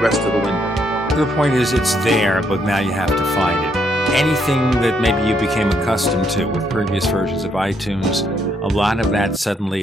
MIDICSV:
0, 0, Header, 1, 6, 480
1, 0, Start_track
1, 0, Tempo, 661521
1, 796, Time_signature, 6, 3, 24, 8
1, 6794, End_track
2, 0, Start_track
2, 0, Title_t, "Tonewheel organ"
2, 0, Program_c, 0, 16
2, 0, Note_on_c, 0, 69, 67
2, 0, Note_on_c, 0, 73, 55
2, 0, Note_on_c, 0, 78, 57
2, 0, Note_on_c, 0, 85, 67
2, 75, Note_off_c, 0, 69, 0
2, 75, Note_off_c, 0, 85, 0
2, 76, Note_off_c, 0, 78, 0
2, 79, Note_on_c, 0, 83, 76
2, 83, Note_on_c, 0, 79, 61
2, 84, Note_on_c, 0, 57, 67
2, 771, Note_off_c, 0, 73, 0
2, 790, Note_off_c, 0, 83, 0
2, 790, Note_on_c, 0, 74, 63
2, 792, Note_off_c, 0, 79, 0
2, 795, Note_on_c, 0, 78, 61
2, 799, Note_on_c, 0, 86, 76
2, 2217, Note_off_c, 0, 57, 0
2, 2225, Note_on_c, 0, 71, 61
2, 3644, Note_off_c, 0, 74, 0
2, 3646, Note_off_c, 0, 78, 0
2, 3648, Note_off_c, 0, 86, 0
2, 3656, Note_off_c, 0, 71, 0
2, 3666, Note_on_c, 0, 68, 67
2, 3666, Note_on_c, 0, 85, 71
2, 3667, Note_on_c, 0, 73, 60
2, 3671, Note_on_c, 0, 77, 61
2, 5097, Note_off_c, 0, 85, 0
2, 5098, Note_off_c, 0, 68, 0
2, 5098, Note_off_c, 0, 73, 0
2, 5100, Note_off_c, 0, 77, 0
2, 5119, Note_on_c, 0, 68, 46
2, 5123, Note_on_c, 0, 57, 41
2, 5131, Note_on_c, 0, 64, 50
2, 5437, Note_off_c, 0, 68, 0
2, 5440, Note_off_c, 0, 57, 0
2, 5444, Note_off_c, 0, 64, 0
2, 5838, Note_on_c, 0, 55, 43
2, 5845, Note_on_c, 0, 67, 82
2, 5850, Note_on_c, 0, 61, 44
2, 5853, Note_on_c, 0, 65, 52
2, 6025, Note_on_c, 0, 71, 62
2, 6037, Note_off_c, 0, 67, 0
2, 6077, Note_off_c, 0, 71, 0
2, 6090, Note_on_c, 0, 69, 89
2, 6158, Note_off_c, 0, 55, 0
2, 6164, Note_off_c, 0, 61, 0
2, 6166, Note_off_c, 0, 65, 0
2, 6309, Note_off_c, 0, 69, 0
2, 6329, Note_on_c, 0, 67, 81
2, 6448, Note_off_c, 0, 67, 0
2, 6453, Note_on_c, 0, 65, 78
2, 6567, Note_on_c, 0, 59, 42
2, 6568, Note_on_c, 0, 64, 51
2, 6570, Note_off_c, 0, 65, 0
2, 6570, Note_on_c, 0, 54, 45
2, 6575, Note_on_c, 0, 62, 77
2, 6794, Note_off_c, 0, 54, 0
2, 6794, Note_off_c, 0, 59, 0
2, 6794, Note_off_c, 0, 62, 0
2, 6794, Note_off_c, 0, 64, 0
2, 6794, End_track
3, 0, Start_track
3, 0, Title_t, "Horn section"
3, 0, Program_c, 1, 61
3, 0, Note_on_c, 1, 71, 97
3, 75, Note_off_c, 1, 71, 0
3, 82, Note_on_c, 1, 67, 73
3, 87, Note_on_c, 1, 64, 68
3, 88, Note_on_c, 1, 73, 99
3, 319, Note_on_c, 1, 69, 87
3, 322, Note_off_c, 1, 73, 0
3, 534, Note_off_c, 1, 69, 0
3, 542, Note_on_c, 1, 69, 91
3, 770, Note_off_c, 1, 67, 0
3, 772, Note_off_c, 1, 64, 0
3, 772, Note_off_c, 1, 69, 0
3, 793, Note_on_c, 1, 66, 93
3, 797, Note_on_c, 1, 57, 69
3, 801, Note_on_c, 1, 62, 68
3, 1967, Note_off_c, 1, 57, 0
3, 1969, Note_off_c, 1, 62, 0
3, 1994, Note_off_c, 1, 66, 0
3, 2236, Note_on_c, 1, 62, 78
3, 2242, Note_on_c, 1, 66, 74
3, 2245, Note_on_c, 1, 69, 110
3, 2691, Note_off_c, 1, 69, 0
3, 2709, Note_off_c, 1, 66, 0
3, 2710, Note_off_c, 1, 62, 0
3, 2718, Note_on_c, 1, 66, 87
3, 2718, Note_on_c, 1, 71, 116
3, 2719, Note_on_c, 1, 62, 93
3, 3191, Note_on_c, 1, 68, 97
3, 3196, Note_off_c, 1, 71, 0
3, 3408, Note_off_c, 1, 62, 0
3, 3408, Note_off_c, 1, 66, 0
3, 3433, Note_off_c, 1, 68, 0
3, 3441, Note_on_c, 1, 66, 91
3, 3673, Note_on_c, 1, 61, 68
3, 3675, Note_on_c, 1, 65, 93
3, 3677, Note_on_c, 1, 56, 64
3, 3678, Note_off_c, 1, 66, 0
3, 4606, Note_off_c, 1, 61, 0
3, 4608, Note_off_c, 1, 56, 0
3, 4636, Note_off_c, 1, 65, 0
3, 6794, End_track
4, 0, Start_track
4, 0, Title_t, "Upright piano"
4, 0, Program_c, 2, 0
4, 0, Control_c, 2, 64, 127
4, 0, Note_on_c, 2, 61, 74
4, 0, Note_on_c, 2, 66, 67
4, 0, Note_on_c, 2, 69, 85
4, 73, Note_on_c, 2, 55, 66
4, 79, Note_on_c, 2, 59, 62
4, 86, Note_on_c, 2, 45, 61
4, 87, Note_off_c, 2, 61, 0
4, 87, Control_c, 2, 64, 0
4, 87, Note_on_c, 2, 61, 60
4, 89, Note_off_c, 2, 69, 0
4, 90, Note_off_c, 2, 66, 0
4, 90, Note_on_c, 2, 64, 59
4, 99, Note_on_c, 2, 69, 74
4, 207, Control_c, 2, 64, 127
4, 560, Note_off_c, 2, 55, 0
4, 564, Note_off_c, 2, 59, 0
4, 568, Note_off_c, 2, 61, 0
4, 569, Note_off_c, 2, 64, 0
4, 573, Note_off_c, 2, 69, 0
4, 772, Note_off_c, 2, 45, 0
4, 778, Note_on_c, 2, 62, 74
4, 795, Note_on_c, 2, 50, 63
4, 795, Note_on_c, 2, 66, 69
4, 807, Control_c, 2, 64, 0
4, 808, Note_on_c, 2, 69, 90
4, 940, Control_c, 2, 64, 127
4, 1273, Note_off_c, 2, 62, 0
4, 1281, Note_off_c, 2, 66, 0
4, 1288, Note_off_c, 2, 69, 0
4, 1486, Note_off_c, 2, 50, 0
4, 1501, Note_on_c, 2, 62, 79
4, 1520, Note_on_c, 2, 66, 78
4, 1533, Note_on_c, 2, 68, 90
4, 1994, Note_off_c, 2, 62, 0
4, 2004, Note_off_c, 2, 66, 0
4, 2010, Note_off_c, 2, 68, 0
4, 2222, Note_on_c, 2, 62, 74
4, 2234, Note_on_c, 2, 66, 69
4, 2238, Note_on_c, 2, 50, 67
4, 2244, Control_c, 2, 64, 0
4, 2249, Note_on_c, 2, 71, 82
4, 2366, Control_c, 2, 64, 127
4, 2715, Note_off_c, 2, 62, 0
4, 2721, Note_off_c, 2, 66, 0
4, 2728, Note_off_c, 2, 71, 0
4, 2928, Note_off_c, 2, 50, 0
4, 2941, Note_on_c, 2, 62, 67
4, 2957, Note_on_c, 2, 66, 58
4, 2968, Note_on_c, 2, 74, 73
4, 3434, Note_off_c, 2, 62, 0
4, 3442, Note_off_c, 2, 66, 0
4, 3448, Note_off_c, 2, 74, 0
4, 3653, Note_on_c, 2, 61, 76
4, 3669, Note_on_c, 2, 65, 69
4, 3671, Note_on_c, 2, 49, 65
4, 3683, Note_on_c, 2, 68, 84
4, 3684, Control_c, 2, 64, 0
4, 3806, Control_c, 2, 64, 127
4, 4151, Note_off_c, 2, 61, 0
4, 4159, Note_off_c, 2, 65, 0
4, 4165, Note_off_c, 2, 68, 0
4, 4365, Note_off_c, 2, 49, 0
4, 4377, Note_on_c, 2, 61, 78
4, 4390, Note_on_c, 2, 65, 74
4, 4403, Note_on_c, 2, 71, 88
4, 4873, Note_off_c, 2, 61, 0
4, 4880, Note_off_c, 2, 65, 0
4, 4886, Note_off_c, 2, 71, 0
4, 5095, Note_on_c, 2, 57, 74
4, 5104, Note_on_c, 2, 66, 66
4, 5114, Note_on_c, 2, 68, 63
4, 5123, Note_on_c, 2, 76, 74
4, 5128, Control_c, 2, 64, 0
4, 5237, Control_c, 2, 64, 127
4, 5593, Note_off_c, 2, 57, 0
4, 5597, Note_off_c, 2, 66, 0
4, 5602, Note_off_c, 2, 68, 0
4, 5607, Note_off_c, 2, 76, 0
4, 5819, Note_on_c, 2, 57, 55
4, 5830, Note_on_c, 2, 65, 53
4, 5832, Note_on_c, 2, 45, 51
4, 5839, Note_on_c, 2, 67, 52
4, 5847, Control_c, 2, 64, 0
4, 5847, Note_on_c, 2, 73, 59
4, 5959, Control_c, 2, 64, 127
4, 6316, Note_off_c, 2, 57, 0
4, 6321, Note_off_c, 2, 65, 0
4, 6326, Note_off_c, 2, 67, 0
4, 6330, Note_off_c, 2, 73, 0
4, 6527, Note_off_c, 2, 45, 0
4, 6544, Note_on_c, 2, 59, 64
4, 6553, Note_on_c, 2, 64, 63
4, 6555, Note_on_c, 2, 50, 51
4, 6558, Note_on_c, 2, 66, 58
4, 6566, Note_on_c, 2, 74, 70
4, 6569, Control_c, 2, 64, 0
4, 6707, Control_c, 2, 64, 127
4, 6794, Note_off_c, 2, 50, 0
4, 6794, Note_off_c, 2, 59, 0
4, 6794, Note_off_c, 2, 64, 0
4, 6794, Note_off_c, 2, 66, 0
4, 6794, Note_off_c, 2, 74, 0
4, 6794, End_track
5, 0, Start_track
5, 0, Title_t, "Fingered electric bass"
5, 0, Program_c, 3, 33
5, 78, Note_on_c, 3, 33, 104
5, 768, Note_off_c, 3, 33, 0
5, 798, Note_on_c, 3, 38, 89
5, 1248, Note_off_c, 3, 38, 0
5, 1279, Note_on_c, 3, 42, 85
5, 1498, Note_off_c, 3, 42, 0
5, 1518, Note_on_c, 3, 33, 106
5, 2207, Note_off_c, 3, 33, 0
5, 2233, Note_on_c, 3, 38, 111
5, 2685, Note_off_c, 3, 38, 0
5, 2715, Note_on_c, 3, 42, 85
5, 2936, Note_off_c, 3, 42, 0
5, 2954, Note_on_c, 3, 30, 108
5, 3646, Note_off_c, 3, 30, 0
5, 3666, Note_on_c, 3, 37, 97
5, 4122, Note_off_c, 3, 37, 0
5, 4148, Note_on_c, 3, 41, 79
5, 4373, Note_off_c, 3, 41, 0
5, 4387, Note_on_c, 3, 32, 96
5, 5083, Note_off_c, 3, 32, 0
5, 5111, Note_on_c, 3, 30, 76
5, 5565, Note_off_c, 3, 30, 0
5, 5592, Note_on_c, 3, 32, 78
5, 5816, Note_off_c, 3, 32, 0
5, 5831, Note_on_c, 3, 33, 82
5, 6286, Note_off_c, 3, 33, 0
5, 6312, Note_on_c, 3, 37, 81
5, 6536, Note_off_c, 3, 37, 0
5, 6555, Note_on_c, 3, 38, 86
5, 6794, Note_off_c, 3, 38, 0
5, 6794, End_track
6, 0, Start_track
6, 0, Title_t, "Drums"
6, 81, Note_on_c, 9, 53, 64
6, 97, Note_on_c, 9, 38, 112
6, 154, Note_off_c, 9, 53, 0
6, 170, Note_off_c, 9, 38, 0
6, 321, Note_on_c, 9, 53, 41
6, 393, Note_off_c, 9, 53, 0
6, 556, Note_on_c, 9, 36, 84
6, 560, Note_on_c, 9, 53, 44
6, 629, Note_off_c, 9, 36, 0
6, 633, Note_off_c, 9, 53, 0
6, 798, Note_on_c, 9, 36, 103
6, 802, Note_on_c, 9, 53, 70
6, 871, Note_off_c, 9, 36, 0
6, 875, Note_off_c, 9, 53, 0
6, 1040, Note_on_c, 9, 53, 36
6, 1112, Note_off_c, 9, 53, 0
6, 1280, Note_on_c, 9, 36, 83
6, 1287, Note_on_c, 9, 53, 43
6, 1352, Note_off_c, 9, 36, 0
6, 1360, Note_off_c, 9, 53, 0
6, 1515, Note_on_c, 9, 53, 65
6, 1530, Note_on_c, 9, 38, 105
6, 1587, Note_off_c, 9, 53, 0
6, 1603, Note_off_c, 9, 38, 0
6, 1761, Note_on_c, 9, 53, 41
6, 1834, Note_off_c, 9, 53, 0
6, 2004, Note_on_c, 9, 53, 43
6, 2077, Note_off_c, 9, 53, 0
6, 2233, Note_on_c, 9, 53, 68
6, 2235, Note_on_c, 9, 36, 101
6, 2306, Note_off_c, 9, 53, 0
6, 2308, Note_off_c, 9, 36, 0
6, 2474, Note_on_c, 9, 53, 35
6, 2546, Note_off_c, 9, 53, 0
6, 2711, Note_on_c, 9, 53, 39
6, 2784, Note_off_c, 9, 53, 0
6, 2947, Note_on_c, 9, 53, 65
6, 2962, Note_on_c, 9, 38, 108
6, 3019, Note_off_c, 9, 53, 0
6, 3035, Note_off_c, 9, 38, 0
6, 3188, Note_on_c, 9, 53, 43
6, 3260, Note_off_c, 9, 53, 0
6, 3428, Note_on_c, 9, 36, 89
6, 3432, Note_on_c, 9, 53, 42
6, 3500, Note_off_c, 9, 36, 0
6, 3505, Note_off_c, 9, 53, 0
6, 3667, Note_on_c, 9, 53, 73
6, 3669, Note_on_c, 9, 36, 101
6, 3739, Note_off_c, 9, 53, 0
6, 3741, Note_off_c, 9, 36, 0
6, 3910, Note_on_c, 9, 53, 38
6, 3982, Note_off_c, 9, 53, 0
6, 4145, Note_on_c, 9, 53, 42
6, 4148, Note_on_c, 9, 36, 92
6, 4217, Note_off_c, 9, 53, 0
6, 4220, Note_off_c, 9, 36, 0
6, 4396, Note_on_c, 9, 38, 57
6, 4469, Note_off_c, 9, 38, 0
6, 4517, Note_on_c, 9, 38, 55
6, 4590, Note_off_c, 9, 38, 0
6, 4630, Note_on_c, 9, 48, 75
6, 4702, Note_off_c, 9, 48, 0
6, 4749, Note_on_c, 9, 47, 79
6, 4822, Note_off_c, 9, 47, 0
6, 4867, Note_on_c, 9, 45, 95
6, 4940, Note_off_c, 9, 45, 0
6, 4988, Note_on_c, 9, 43, 93
6, 5061, Note_off_c, 9, 43, 0
6, 5111, Note_on_c, 9, 36, 78
6, 5113, Note_on_c, 9, 42, 75
6, 5184, Note_off_c, 9, 36, 0
6, 5185, Note_off_c, 9, 42, 0
6, 5353, Note_on_c, 9, 42, 34
6, 5425, Note_off_c, 9, 42, 0
6, 5598, Note_on_c, 9, 42, 41
6, 5670, Note_off_c, 9, 42, 0
6, 5827, Note_on_c, 9, 42, 69
6, 5843, Note_on_c, 9, 38, 87
6, 5900, Note_off_c, 9, 42, 0
6, 5916, Note_off_c, 9, 38, 0
6, 6076, Note_on_c, 9, 42, 43
6, 6149, Note_off_c, 9, 42, 0
6, 6313, Note_on_c, 9, 36, 69
6, 6320, Note_on_c, 9, 42, 41
6, 6386, Note_off_c, 9, 36, 0
6, 6393, Note_off_c, 9, 42, 0
6, 6553, Note_on_c, 9, 42, 76
6, 6556, Note_on_c, 9, 36, 88
6, 6626, Note_off_c, 9, 42, 0
6, 6628, Note_off_c, 9, 36, 0
6, 6794, End_track
0, 0, End_of_file